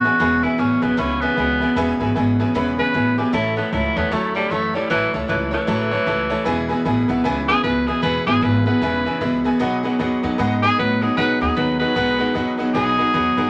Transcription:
Already playing: F#4
0.04 E2 B2 B3 C#4 G#4 B4 E5 G#5
0.19 E1 E2 B2 C#3 E3 B3 C#4 G#4 B4 E5 G#5
0.43 E2 B2 B3 C#4 E4 G#4 B4 E5 G#5
0.58 A1 E2 B2 B3 C#4 G#4 B4 E5 G#5
0.82 B1 E2 B2 B3 C#4 G#4 B4 E5 G#5
0.97 C#2 E2 C#3 E3 B3 C#4 G#4 B4 E5 B5
1.21 E2 C#3 B3 C#4 G#4 B4 E5 G#5
1.36 C#2 E2 B2 B3 C#4 G#4 B4 E5 G#5
1.61 E2 B2 B3 C#4 G#4 B4 E5 G#5
1.76 E1 E2 B2 C#3 E3 B3 C#4 G#4 B4 E5 G#5
2.00 G#1 E2 B2 B3 C#4 G#4 B4 E5 G#5
2.15 G#1 E2 B2 B3 C#4 G#4 B4 E5 G#5
2.40 E2 B2 B3 C#4 G#4 B4 E5 G#5
2.54 E1 E2 C#3 E3 B3 C#4 G#4 B4 E5 B5
2.78 E2 C#3 B3 C#4 G#4 B4 E5 G#5
2.94 A1 E2 B2 B3 C#4 G#4 B4 E5 G#5
3.17 E2 B2 B3 C#4 G4 G#4 B4 E5 G#5
3.33 A1 A2 E3 F#3 A3 E4 A4 C#5 E5 A5
3.56 A2 E3 B3 E4 A4 C#5 E5 A5
3.72 C#2 A2 E3 F#3 E4 A4 C#5 E5 A5
3.96 E2 A2 E3 B3 E4 A4 C#5 E5 A5
4.11 F#2 A2 F#3 A3 E4 A4 C#5 E5 A5
4.35 A2 F#3 G3 E4 A4 C#5 E5 A5
4.50 F#2 A2 E3 F#3 A3 E4 A4 C#5 E5 A5
4.74 A2 E3 G3 E4 A4 C#5 E5 A5
4.90 A1 A2 E3 F#3 A3 E4 A4 C#5 E5 A5
5.14 C#2 A2 E3 E4 A4 C#5 E5 A5
5.28 C#2 A2 E3 F#3 E4 A4 C#5 E5 A5
5.51 A2 E3 E4 A4 C#5 E5 A5
5.67 A1 A2 F#3 A3 E4 A4 C#5 E5 A5
5.91 A2 F#3 E4 A4 C#5 E5 A5
6.06 C#2 A2 E3 F#3 E4 A4 C#5 E5 A5
6.30 A2 E3 E4 A4 C#5 E5 A5
6.45 E1 E2 B2 C#3 E3 B3 E4 G#4 B4 E5 G#5
6.69 E2 B2 B3 E4 G#4 B4 E5 G#5
6.85 A1 E2 B2 B3 E4 G#4 B4 E5 G#5
7.08 B1 E2 B2 B3 E4 G#4 B4 E5 F#5
7.24 C#2 E2 C#3 E3 B3 E4 G#4 B4 E5 G#5
7.48 E2 C#3 B3 E4 G#4 B4 E5 G#5
7.64 C#2 E2 B2 B3 E4 G#4 B4 E5 G#5
7.87 E2 B2 B3 E4 G#4 B4 E5 G#5
8.02 E1 E2 B2 C#3 E3 B3 E4 G#4 B4 E5 G#5
8.26 G#1 E2 B2 B3 E4 G#4 B4 E5 G#5
8.41 G#1 E2 B2 B3 E4 G#4 B4 E5 G#5
8.66 E2 B2 B3 E4 G#4 B4 E5 F#5
8.81 E1 E2 C#3 E3 B3 E4 G#4 B4 E5 G#5
9.05 E2 C#3 B3 E4 G#4 B4 E5 G#5
9.21 C#2 E2 B2 B3 E4 G#4 B4 E5 B5
9.44 E2 B2 B3 E4 G#4 B4 E5 G#5
9.59 B1 B2 F#3 B3 D#4 F#4 G#4 B4 D#5 F#5
9.83 B2 F#3 D#4 F#4 G#4 B4 D#5 F#5
9.99 E2 B2 F#3 B3 D#4 F#4 G#4 B4 D#5 F#5
10.23 F#2 B2 F#3 D#4 F#4 G#4 B4 D#5 F#5
10.38 G#2 B2 G#3 B3 D#4 F#4 G#4 B4 D#5 F#5
10.62 B2 G#3 D#4 F#4 G#4 B4 D#5 G#5
10.78 A2 B2 F#3 B3 D#4 F#4 G#4 B4 D#5 F#5
11.01 B2 F#3 D#4 F#4 G#4 B4 D#5 F#5
11.17 B1 B2 F#3 B3 D#4 F#4 G#4 B4 D#5 F#5
11.40 D#2 B2 F#3 D#4 F#4 G#4 B4 D#5 F#5
11.55 D#2 B2 F#3 B3 D#4 F#4 G#4 B4 D#5 F#5
11.79 B2 F#3 D#4 F#4 G#4 B4 D#5 F#5
11.95 B1 B2 G#3 B3 D#4 F#4 G#4 B4 D#5 F#5
12.19 B2 G#3 D#4 F#4 G#4 B4 D#5 F#5
12.34 E2 B2 F#3 B3 D#4 F#4 G#4 B4 D#5 F#5
12.58 B2 F#3 D#4 F#4 G#4 B4 D#5 F#5
12.74 B1 B2 F#3 B3 D#4 F#4 G#4 B4 D#5 G#5
12.98 B2 F#3 D#4 F#4 G#4 B4 D#5 F#5
13.14 E2 B2 F#3 B3 D#4 F#4 G#4 B4 D#5 F#5
13.37 F#2 B2 F#3 D#4 F#4 G#4 B4 D#5 F#5

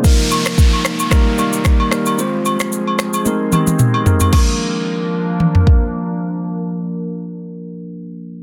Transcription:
0.03 D#3 F3 A#3 D#4 F4 A#4, kick, downlifter, shaker
0.31 high agogo, shaker
0.46 finger snap, cross-stick, shaker
0.58 kick, shaker
0.73 high agogo
0.85 finger snap, cross-stick, shaker
0.99 high agogo, shaker
1.10 G3 A#3 D#4 G4 A#4, finger snap, kick, cross-stick, shaker
1.37 G3 A#3 D#4 A#4, high agogo, shaker
1.53 shaker
1.65 finger snap, kick, cross-stick, shaker
1.80 high agogo
1.91 G3 A#3 D#4 A#4, finger snap, cross-stick, shaker
2.06 high agogo, shaker
2.17 F3 G#3 C4 F4 G#4 C5, shaker
2.45 high agogo, shaker
2.60 finger snap, cross-stick, shaker
2.72 shaker
2.87 high agogo
2.99 finger snap, cross-stick, shaker
3.13 high agogo, shaker
3.25 D#3 G#3 A#3 C4 D#4 A#4, high tom, shaker
3.52 G#3 B3 D#4 G4, mid tom, high agogo, shaker
3.59 C4
3.67 mid tom, shaker
3.79 mid tom, shaker
3.94 high agogo
4.05 G#3 C4 D#4 A#4, floor tom, shaker
4.20 floor tom, high agogo, shaker
4.28 F3 A#3
4.33 F3 A#3 D4 A#4, kick, crash, high agogo
4.38 A#4
5.40 mid tom
5.55 floor tom
5.67 kick

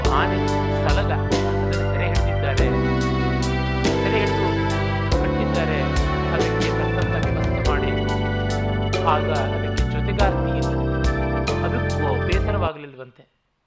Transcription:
0.04 G1 G2 F#3 D4 F#4 A4, kick, closed hi-hat
0.09 G3 D4 E4 A4
0.48 closed hi-hat
0.89 kick, closed hi-hat
1.31 G1 G2 G3 D4 F4 A#4 B4, snare, closed hi-hat
1.39 B4
1.73 F5, closed hi-hat
2.15 G5, kick, closed hi-hat
2.57 C2 C3 G3 B3 E4 A#4 B4, kick, closed hi-hat
2.62 B3 F#4 B4
3.01 closed hi-hat
3.42 closed hi-hat
3.47 G4
3.84 G1 G3 C4 E4 A#4, snare, closed hi-hat
3.90 E4 A4 B4
4.27 closed hi-hat
4.70 G4, closed hi-hat
5.11 D2 D3 F#3 C4 E4 F4 B4 C5, kick, closed hi-hat
5.17 A3 C4 F#4
5.55 closed hi-hat
5.95 F#4 A4 D5, kick, closed hi-hat
6.37 A1 E4 F#4 A4 B4, snare
6.60 snare
6.82 A5
7.02 mid tom
7.23 C5 D5, floor tom
7.44 floor tom
7.64 G1 G2 G3 A3 B3 D4 F#4 G4 B4 F#5, kick, closed hi-hat
7.68 B4
8.09 closed hi-hat
8.49 A4, closed hi-hat
8.93 A3 D4 F#4 G4 A4 C#5 F#5, cross-stick, closed hi-hat
9.01 D5
9.35 G3 A3 B3, closed hi-hat
9.77 B1, kick, closed hi-hat
10.19 C2 C3 E3 A#3 D4 D#4 E4 G4 C5, kick, closed hi-hat
10.27 E4
10.62 closed hi-hat
11.04 G4 A4 D5, kick, closed hi-hat
11.47 F1 G3 A3 D#4 F4 A4, cross-stick, closed hi-hat
11.90 closed hi-hat
12.31 F#1 C5, kick, closed hi-hat

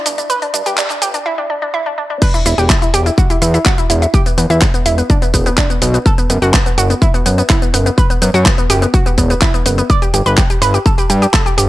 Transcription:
0.06 G1 D4, open hi-hat, shaker
0.18 D4, closed hi-hat, shaker
0.30 B4, closed hi-hat, shaker
0.42 D4, closed hi-hat
0.54 G2 D4, open hi-hat, shaker
0.66 G2 G4, closed hi-hat, shaker
0.77 D4, clap, closed hi-hat, shaker
0.90 D4, clap, closed hi-hat, shaker
1.02 G1 G4, open hi-hat, shaker
1.14 D4, closed hi-hat, shaker
1.26 E4
1.38 D4
1.50 D4
1.62 D4
1.74 E4
1.86 D4
1.98 D4
2.10 D4
2.22 B4, kick, closed hi-hat, crash, shaker
2.34 E4, closed hi-hat, shaker
2.46 E1 E4, open hi-hat, shaker
2.58 E1 G4, closed hi-hat, shaker
2.69 E4, kick, clap, closed hi-hat, shaker
2.82 E4, closed hi-hat, shaker
2.94 E1 G4, open hi-hat, shaker
3.06 E4, closed hi-hat, shaker
3.18 F#4, kick, closed hi-hat, shaker
3.30 E4, closed hi-hat, shaker
3.42 E2 E4, open hi-hat, shaker
3.54 E4, closed hi-hat, shaker
3.65 F#4, kick, clap, closed hi-hat, shaker
3.78 E4, closed hi-hat, shaker
3.90 E1 E4, open hi-hat, shaker
4.02 E4, closed hi-hat, shaker
4.14 G4, kick, closed hi-hat, shaker
4.26 B3, closed hi-hat, shaker
4.38 E2 B3, open hi-hat, shaker
4.50 E2 E4, closed hi-hat, shaker
4.61 B3, kick, clap, closed hi-hat, shaker
4.74 B3, closed hi-hat, shaker
4.86 E1 E4, open hi-hat, shaker
4.98 B3, closed hi-hat, shaker
5.10 D4, kick, closed hi-hat, shaker
5.22 B3, closed hi-hat, shaker
5.34 E1 B3, kick, open hi-hat, shaker
5.46 B3, closed hi-hat, shaker
5.57 D4, kick, clap, closed hi-hat, shaker
5.70 B3, closed hi-hat, shaker
5.82 B1 B3, open hi-hat, shaker
5.94 B3, closed hi-hat, shaker
6.06 A4, kick, closed hi-hat, shaker
6.18 B3, closed hi-hat, shaker
6.30 F#1 B3, open hi-hat, shaker
6.42 F#1 F#4, closed hi-hat, shaker
6.53 B3, kick, clap, closed hi-hat, shaker
6.66 B3, closed hi-hat, shaker
6.78 F#1 F#4, open hi-hat, shaker
6.90 B3, closed hi-hat, shaker
7.02 E4, kick, closed hi-hat, shaker
7.14 B3, closed hi-hat, shaker
7.26 F#2 B3, open hi-hat, shaker
7.38 B3, closed hi-hat, shaker
7.50 E4, kick, clap, closed hi-hat, shaker
7.62 B3, closed hi-hat, shaker
7.74 F#1 B3, open hi-hat, shaker
7.86 B3, closed hi-hat, shaker
7.98 B4, kick, closed hi-hat, shaker
8.10 B3, closed hi-hat, shaker
8.22 F#2 B3, open hi-hat, shaker
8.34 F#2 F#4, closed hi-hat, shaker
8.45 B3, kick, clap, closed hi-hat, shaker
8.58 B3, closed hi-hat, shaker
8.70 F#1 G4, open hi-hat, shaker
8.82 B3, closed hi-hat, shaker
8.94 F#4, kick, closed hi-hat, shaker
9.06 B3, closed hi-hat, shaker
9.18 E1 B3, kick, open hi-hat, shaker
9.30 B3, closed hi-hat, shaker
9.41 E4, kick, clap, closed hi-hat, shaker
9.54 B3, closed hi-hat, shaker
9.66 F#1 B3, open hi-hat, shaker
9.78 B3, closed hi-hat, shaker
9.90 D5, kick, closed hi-hat, shaker
10.02 G4, closed hi-hat, shaker
10.14 G1 G4, open hi-hat, shaker
10.26 G1 B4, closed hi-hat, shaker
10.37 G4, kick, clap, closed hi-hat, shaker
10.50 G4, closed hi-hat, shaker
10.62 G1 B4, open hi-hat, shaker
10.74 G4, closed hi-hat, shaker
10.86 A4, kick, closed hi-hat, shaker
10.98 G4, closed hi-hat, shaker
11.10 G2 G4, open hi-hat, shaker
11.22 G4, closed hi-hat, shaker
11.33 A4, kick, clap, closed hi-hat, shaker
11.46 G4, closed hi-hat, shaker
11.58 G1 G4, open hi-hat, shaker

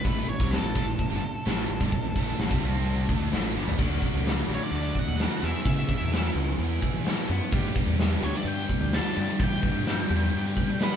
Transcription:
Already playing: B4
0.04 A1 A2 E3 A3, kick, open hi-hat
0.28 A1 A2 E3 C#5
0.40 C2 C3 G3 C4, kick
0.51 A4, snare, open hi-hat
0.62 A1 A2 E3
0.75 A1 A2 E3, kick
0.86 A1 A2 E3
0.98 A1 A2 E3, kick, open hi-hat
1.10 G1 G2 D3
1.22 muted fingered electric bass stroke, muted overdriven electric guitar stroke
1.45 A1 A2 E3 A3, snare, open hi-hat
1.68 A1 A2 E3
1.81 G1 G2 D3, kick
1.92 muted fingered electric bass stroke, muted overdriven electric guitar stroke, kick, open hi-hat
2.03 A1 A2 E3
2.16 A1 A2 E3 A3, kick
2.38 A1 A2 E3, snare, open hi-hat
2.51 C2 C3 G3, kick
2.62 C2 C3 G3 C4
2.86 open hi-hat
3.09 D2 D3 A3 D4, kick
3.32 A1 A2 E3 A3, snare, open hi-hat
3.55 G1 G2 D3, snare
3.67 E2 E3 B3, floor tom
3.77 D2 D3 F#3 A3 D4 F#4, kick, crash
4.02 kick
4.14 C#2
4.26 snare, open hi-hat
4.47 A1 D3 F#3 A3 D4 F#4
4.54 C#5
4.64 D5
4.71 D2, open hi-hat
4.76 D5
4.95 F#5, kick
5.07 D#2
5.18 D3 F#3 A3 D4 F#4, snare, open hi-hat
5.40 E2 B2 E3 G#3 B3 E4 G#4 E5
5.65 C#3 E5, kick, open hi-hat
5.89 kick
6.01 E2
6.11 E2 B2 E3 B3 E4 G#4, snare, open hi-hat
6.35 C#2
6.58 E2, open hi-hat
6.81 E2 B2 E3 B3 E4 G#4, kick
6.94 E3
7.04 E2 B2 E3 G#3 B3 G#4, snare, open hi-hat
7.29 F#2
7.51 G2 D3 G3 B3 D4 G4, kick, open hi-hat
7.76 kick
7.86 E2
7.98 snare, open hi-hat
8.21 D2 G2 D3 G3 B3 D4 G4 C#5
8.36 D5
8.44 G2 G5, open hi-hat
8.69 kick
8.80 D2
8.92 G2 D3 G3 B3 D4 A5, snare, open hi-hat
8.96 G4
9.15 G2 D3 G3 B3 D4 G4
9.38 G2 D3 E3 G3 B3 D4 G4, kick, open hi-hat
9.43 G5
9.63 kick
9.74 G2
9.86 snare, open hi-hat
10.09 E2 G2 D3 G3 B3 D4 G4
10.33 G2, open hi-hat
10.57 kick
10.70 G3
10.79 G2 D3 G3 B3 D4 G4 B4 F#5, snare, open hi-hat

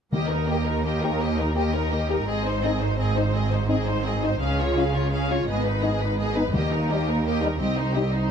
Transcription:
0.13 D#2 D#3 A#3 G4 D#5
0.30 D#4 A#4
0.47 A#3 G4 D#5
0.66 D#4 A#4
0.84 A#3 G4 D#5
1.02 A#3 D#4 G4 A#4
1.20 A#3 G4 D#5
1.38 D#4 A#4
1.55 A#3 G4 D#5
1.74 D#4 A#4
1.91 A#3 G4 D#5
2.09 A#3 D#4 G4 A#4
2.27 G#1 G#2 C4 G#4 D#5
2.45 D#4 C5
2.63 C4 D#4 G#4 D#5
2.81 D#4 C5
2.99 C4 G#4 D#5
3.15 C4 D#4 C5
3.34 C4 G#4 D#5
3.51 D#4 C5
3.68 C4 D#4 G#4 D#5
3.86 D#4 C5
4.04 C4 G#4 D#5
4.23 C4 D#4 C5
4.40 C#2 C#3 C#4 G#4 F5
4.59 F4 C#5
4.76 C#4 F4 G#4 F5
4.94 F4 C#5
5.12 C#4 G#4 F5
5.30 C#4 F4 C#5
5.47 G#1 G#2 B3 G#4 D#5
5.64 D#4 B4
5.82 B3 D#4 G#4 D#5
6.01 D#4 B4
6.19 B3 G#4 D#5
6.36 B3 D#4 B4
6.53 D#2 D#3 A#3 G4 D#5
6.72 D#4 A#4
6.89 G3 A#3 D#4 G4 D#5
7.07 D#4 A#4
7.25 A#3 G4 D#5
7.41 G3 D#4 A#4
7.59 C2 C4 G4 D#5
7.77 D#4 C5
7.94 G3 C4 D#4 G4 D#5
8.12 D#4 C5

